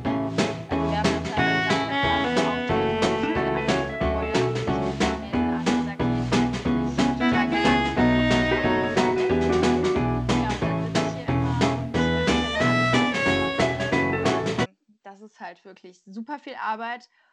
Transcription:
0.05 A1 C#3 E3 A3 C#4 G#4, brush sweep, kick
0.38 C#3 E3 A3 C#4 G#4, snare, hi-hat pedal
0.71 E2 C#3 E3 A3 C#4 G#4, brush sweep, kick
1.04 C#3 E3 A3 C#4 G#4, snare, hi-hat pedal
1.24 snare
1.36 A1 C#3 E3 A3 C#4 F#4 G#4, brush sweep, kick
1.70 C#3 E3 A3 C#4 E4 G#4, snare, hi-hat pedal
1.90 C#4
2.03 E2 C#3 E3 A3 C#4 G#4, brush sweep, kick
2.24 B3
2.36 C#3 E3 A3 C#4 G#4, snare, hi-hat pedal
2.69 F#1 C#3 E3 A3 C#4 F#4, brush sweep, kick
3.02 C#3 E3 A3 C#4 F#4, snare, hi-hat pedal
3.23 E4
3.35 C#2 C#3 E3 A3 C#4 F#4 A4, brush sweep, kick
3.57 B4
3.68 C#3 E3 A3 C#4 F#4 C#5, snare, hi-hat pedal
3.89 E5
4.00 D2 D3 F#3 A3 C#4 F#4, brush sweep, kick
4.22 A4
4.34 B1 D3 F#3 A3 C#4 F#4, snare, hi-hat pedal
4.55 snare
4.67 C#2 D3 F#3 A3 C#4 F#4, brush sweep, kick
5.00 D2 D3 F#3 A3 C#4 F#4, snare, hi-hat pedal
5.33 E2 E3 B3 D4 G#4, brush sweep, kick
5.66 E3 B3 D4 G#4, snare, hi-hat pedal
5.99 B1 E3 B3 D4 G#4, brush sweep, kick
6.32 E3 B3 D4 G#4, snare, hi-hat pedal
6.53 snare
6.65 C#2 C#3 E3 B3 C#4 G#4, brush sweep, kick
6.98 C#3 E3 B3 C#4 G#4, snare, hi-hat pedal
7.20 B3 E4
7.31 D2 C#3 E3 B3 C#4 F#4 G#4, brush sweep, kick
7.52 E4 G#4
7.64 C#2 C#3 E3 B3 C#4 G#4, snare, hi-hat pedal
7.85 snare
7.97 B1 B2 F#3 A3 B3 D#4 F#4, brush sweep, kick
8.30 B2 F#3 A3 D#4 F#4, snare, hi-hat pedal
8.51 A4 C#5
8.63 F#1 B2 F#3 A3 D#4 F#4 A4 C#5, brush sweep, kick
8.83 A4 C#5
8.96 B2 F#3 A3 D#4 F#4 B4, snare, hi-hat pedal
9.16 F#4 B4, snare
9.29 E2 E3 B3 D4 G4 G#4 B4, brush sweep, kick
9.41 snare
9.49 D4 F#4, snare
9.62 E3 B3 D4 F#4 G#4, snare, hi-hat pedal
9.83 D4 F#4, snare
9.95 B1 E3 B3 D4 G#4, brush sweep, kick
10.29 E3 B3 D4 G#4, snare, hi-hat pedal
10.49 snare
10.61 A1 C#3 E3 A3 C#4 G#4, brush sweep, kick
10.95 C#3 E3 A3 C#4 G#4, snare, hi-hat pedal
11.28 E1 C#3 E3 A3 C#4 G#4, brush sweep, kick
11.61 C#3 E3 A3 C#4 G#4, snare, hi-hat pedal
11.94 E2 E3 B3 D4 G#4 B4, brush sweep, kick, snare
12.27 D2 E3 B3 D4 G#4 D5, kick, snare, hi-hat pedal
12.55 D#5
12.60 B1 E3 B3 D4 G#4 E5, brush sweep, kick, snare
12.93 G#1 E3 B3 D4 G#4 D5, kick, snare, hi-hat pedal
13.13 C#5, snare
13.25 F#1 C#3 E3 A3 C#4 F#4, brush sweep, kick, snare
13.46 muted upright bass stroke
13.58 E1 C#3 E3 A3 C#4 F#4 E5, kick, snare, hi-hat pedal
13.80 C#5, snare
13.92 F#1 C#3 E3 A3 C#4 F#4 B4, brush sweep, kick, snare
14.13 A4
14.25 A1 C#3 E3 A3 C#4 F#4 A4, kick, snare, hi-hat pedal
14.46 snare
14.58 B1 B2 F#3 A3 D4 F#4 B4, brush sweep, kick, snare

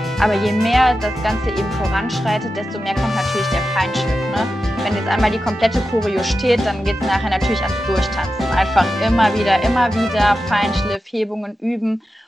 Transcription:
Already playing: C3 E3 A3 C4 B4 E5
0.04 closed hi-hat, high conga
0.17 G2 E4 A4, kick, closed hi-hat, shekere
0.32 C5, cross-stick, low agogo
0.45 G3 B4, closed hi-hat, low conga, shekere
0.60 A3 C5, closed hi-hat
0.72 C2 C3 E4 A4, kick, cross-stick, closed hi-hat, low agogo, shekere
0.99 G4 C5, closed hi-hat, shekere
1.03 C4
1.15 C2 A4, closed hi-hat, high conga
1.29 E4 C5, kick, cross-stick, closed hi-hat, low agogo, shekere
1.43 G4, kick
1.56 E3 A3 A4, closed hi-hat, high conga, low conga, shekere
1.71 C2, cross-stick, closed hi-hat, low conga, low agogo
1.84 E4 C5, kick, closed hi-hat, shekere
1.99 A4
2.12 C3 C4, muted clean electric guitar stroke, cross-stick, closed hi-hat, high conga, low agogo, shekere
2.27 A4, closed hi-hat, high conga
2.40 G2 E4 A4
2.55 G4
2.68 A3 E4
2.82 G4
2.95 C3 D5, muted clean electric guitar stroke, kick, snare, crash, low agogo, shekere
3.24 C4 B4, shekere
3.38 C3 C5, shekere
3.52 E3 C5, kick, snare, low agogo, shekere
3.79 E4 A4 C5, shekere
3.94 C3 G4, snare, low agogo
4.08 G2 C4 G4, kick, shekere
4.22 A4
4.35 G2 E4 G4 B4, snare, low agogo, shekere
4.63 E3 D5, kick, shekere
4.77 A4, snare, low agogo
4.91 G2 G3 A4 B4, snare, shekere
5.05 C5
5.18 F2 G4, kick, snare, low agogo, shekere
5.33 A4
5.46 C4 G4, shekere
5.61 F2 B4, shekere
5.74 F3, kick, snare, low agogo, shekere
5.89 A4
6.02 G4, shekere
6.17 F2 A4, snare, low agogo
6.30 G2 B4, kick, shekere
6.45 snare
6.58 D2 D4, muted clean electric guitar stroke, snare, low agogo, shekere
6.85 D3 C5, kick, shekere
7.00 A4, snare, low agogo
7.13 C#2 G4, shekere
7.41 C2 C3 C5 D5, kick, snare, low agogo, shekere
7.68 C4 B4, snare, shekere
7.83 C2 C5, shekere
7.96 E3 C5, kick, snare, low agogo, shekere
8.11 snare
8.23 E4 A4 C5, shekere
8.39 C2 G4 E5, snare, low agogo
8.52 G2 C4 G4, kick, shekere
8.68 A4
8.79 G2 E4 B4 D5, snare, low agogo, shekere
8.96 C5
9.08 E3 C5 D5, kick, shekere
9.22 A4, snare, low agogo
9.35 E2 G3 B4 C5, snare, shekere
9.51 C5
9.63 F2 G4, kick, snare, low agogo, shekere
9.79 A4
9.91 C4 G4, snare, shekere
9.96 E5
10.06 F2 B4 D5, shekere
10.20 E2 C5, kick, snare, low agogo, shekere
10.34 A4, snare
10.47 F2 C4 D5, shekere
10.62 F2 A4, snare, low agogo, shekere
10.75 G2 B4, kick, shekere

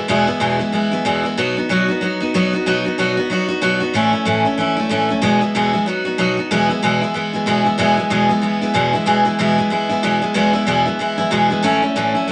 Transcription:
0.08 E2 B2 E3 G#3 B3 E4
0.27 E3 G#3 B3 E4
0.40 E2 B2 E3 G#3 B3 E4
0.59 E3 G#3 B3 E4
0.72 E3 G#3 B3 E4
0.91 E3 G#3 B3 E4
1.05 E2 B2 E3 G#3 B3 E4
1.23 E3 G#3 B3 E4
1.37 B2 F#3 B3 D#4 F#4
1.57 B3 D#4 F#4
1.69 B2 F#3 B3 D#4 F#4
1.88 B3 D#4 F#4
2.01 F#3 B3 D#4 F#4
2.20 B3 D#4 F#4
2.34 B2 F#3 B3 D#4 F#4
2.53 B3 D#4 F#4
2.66 B2 F#3 B3 D#4 F#4
2.85 B3 D#4 F#4
2.98 B2 F#3 B3 D#4 F#4
3.17 B3 D#4 F#4
3.30 F#3 B3 D#4 F#4
3.48 B3 D#4 F#4
3.62 B2 F#3 B3 D#4 F#4
3.80 B3 D#4 F#4
3.94 A2 E3 A3 C#4 E4
4.13 A3 C#4 E4
4.25 A2 E3 A3 C#4 E4
4.45 A3 C#4 E4
4.58 E3 A3 C#4 E4
4.76 A3 C#4 E4
4.89 A2 E3 A3 C#4 E4
5.09 A3 C#4 E4
5.22 E2 B2 E3 G#3 B3 E4
5.41 E3 G#3 B3 E4
5.55 E2 B2 E3 G#3 B3 E4
5.73 E3 G#3 B3 E4
5.86 F#3 B3 D#4 F#4
6.05 B3 D#4 F#4
6.18 B2 F#3 B3 D#4 F#4
6.37 B3 D#4 F#4
6.51 E2 B2 E3 G#3 B3 E4
6.69 E3 G#3 B3 E4
6.82 E2 B2 E3 G#3 B3 E4
7.01 E3 G#3 B3 E4
7.14 E3 G#3 B3 E4
7.33 E3 G#3 B3 E4
7.46 E2 B2 E3 G#3 B3 E4
7.64 E3 G#3 B3 E4
7.78 E2 B2 E3 G#3 B3 E4
7.97 E3 G#3 B3 E4
8.10 E2 B2 E3 G#3 B3 E4
8.29 E3 G#3 B3 E4
8.42 E3 G#3 B3 E4
8.61 E3 G#3 B3 E4
8.74 E2 B2 E3 G#3 B3 E4
8.93 E3 G#3 B3 E4
9.06 E2 B2 E3 G#3 B3 E4
9.25 E3 G#3 B3 E4
9.39 E2 B2 E3 G#3 B3 E4
9.58 E3 G#3 B3 E4
9.70 E3 G#3 B3 E4
9.89 E3 G#3 B3 E4
10.03 E2 B2 E3 G#3 B3 E4
10.22 E3 G#3 B3 E4
10.34 E2 B2 E3 G#3 B3 E4
10.53 E3 G#3 B3 E4
10.67 E2 B2 E3 G#3 B3 E4
10.86 E3 G#3 B3 E4
10.99 E3 G#3 B3 E4
11.18 E3 G#3 B3 E4
11.31 E2 B2 E3 G#3 B3 E4
11.50 E3 G#3 B3 E4
11.63 A2 E3 A3 C#4 E4
11.82 A3 C#4 E4
11.96 A2 E3 A3 C#4 E4
12.15 A3 C#4 E4
12.28 E3 A3

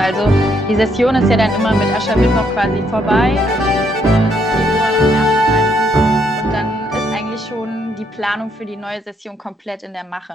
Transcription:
Already playing: D5 F#5
0.12 A4 B4 A5 B5
0.17 F#5
0.25 G1 G2 D3 G3 A#3 G4 D5 G5
0.73 D2 D3 G3 A#3 G4
0.97 F1
1.05 E2
1.11 F2
1.16 F#2
1.21 G1 G2 E3 G3 B3 G4
1.46 B4 G5 B5
1.58 C#5 A5 C#6
1.68 G1 G2 E3 G3 B3 G4 B4 G5 B5
2.05 C#5 A5 C#6
2.15 B1 B2 D3 F#3 B3 F#4 B4 F#5 B5
2.62 F#1 F#2 D3 F#3 B3 F#4
2.86 A1
2.94 G#1
2.98 A1
3.04 A#1
3.10 B1 B2 D3 G3 B3 G4
3.34 G4 E5 G5
3.46 A4 F#5 A5
3.58 B1 B2 D3 G3 B3 G4 D5 G5
3.91 A4 F#5 A5
4.04 A1 A2 E3 A3 C#4 G4 E5 G5
4.27 A4 F#5 A5
4.52 E1 E2 E3 A3 C#4 G4
4.99 D2 D3 F#3 A3 D4 A4
5.47 A1 A2 F#3 A3 D4 A4
5.94 D2 D3 F#3 A3 D4 A4
6.43 A1 A2 E3 A3 C#4 G4
6.90 D2 A3 D4 F#4 D5 D6

